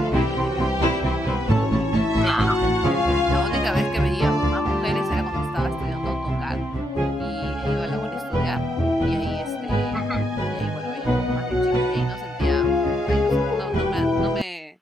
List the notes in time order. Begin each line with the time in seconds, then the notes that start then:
Already playing: F3 A3 F4 F5
0.02 A3 A4
0.13 C2 C3 E3 G3 C4 E4 G4 G5 C6
0.36 C2 C3 C4 E4 G5 C6
0.48 F#3 F#4
0.58 C2 C3 G3 C4 E4 G4 G5 C6
0.81 C2 C3 C4 E4 G5 C6
1.03 C2 C3 E3 C4 E4 G5 C6
1.25 C2 C3 G3 B3 C4 E4 B4 G5 C6
1.48 A1 A2 E3 C#4 E4 A4 C#5 A5 C#6
1.70 A1 A2 C#4 E4 A5
1.92 A1 A2 C#4 E4 E5 A5
2.15 A1 A2 C#4 E4 A5
2.39 A1 A2 C#4 E4 F#4 F#5 A5
2.61 A1 A2 C#4 E4 A5
2.83 C#2 C#3 F3 C#4 F4 G#4 F5 G#5
3.07 C#2 C#3 C#4 F4 F5
3.29 C#2 C#3 C#4 F4 F5
3.51 C#2 C#3 C#4 D#4 F4 D#5 F5
3.73 C#2 C#3 C#4 F4 C#5 F5
3.97 C#2 C#3 C#4 F4 F5
4.19 D2 D3 F3 A3 D4 F4 A4 D5 F5 A5 D6
4.42 D2 D3 A3 F4 F5
4.65 D2 D3 G3 A3 F4 G4 F5
4.87 D2 D3 A3 F4 F5
5.10 D2 D3 F3 A3 F4 F5
5.34 D2 D3 A3 F4 F5
5.57 C2 C3 E3 C4 E4 G4 E5 G5 C6
5.80 C2 C3 C4 G4 E5
6.03 C2 C3 C4 E5
6.27 C2 C3 B3 E5
6.51 C2 C3 C4 E4 E5
6.74 C2 C3 D4 E5
6.86 C#4
6.96 C#2 C#3 F3 G#3 G#4 F5 G#5
7.19 C#2 C#3 C#4 F5
7.41 C#2 C#3 F4 C#5
7.64 C#2 C#3 G#3 G#4
7.86 C#2 C#3 A3 C#4
7.90 F5
8.09 B3
8.21 C#4
8.32 E1 E2 E3 G3 B3 B4 E5 G5
8.56 E1 E2 E4 G5
8.79 E1 E2 E4 G4
9.01 E1 E2 B4
9.24 E1 E2 D#4 E4 B4
9.45 C#4
9.57 B3
9.68 G#1 G#2 D#3 G#3 B4 D#5 G#5
9.92 G#1 G#2 D#4 G#5
10.13 G#1 G#2 G#4 D#5
10.37 G#1 G#2 F#3 B4 C#5
10.60 G#1 G#2 G#3 D#4 B4
10.83 B3
10.94 C#4
11.04 B1 B2 D#3 F#3 B3 B4 D#5 F#5
11.29 B1 B2 D#4 D#5
11.50 B1 B2 F#4 C#5 F#5
11.72 B1 B2 B4 A5
11.95 B1 B2 D#4 B4
12.40 C#2 C#3 G#3 F4 G#4 C#5 F5 G#5
12.61 C#2 C#3 C#4 F5
12.83 C#2 C#3 F4 D#5
13.06 C#2 C#3 G#4
13.29 C#2 C#3 C#4 B4 C#5 G#5
13.50 A4
13.62 G#4
13.72 E1 E2 B2 G3 G4 B4 G5
13.94 E2 E4
13.98 E1
14.18 E1 E2 G4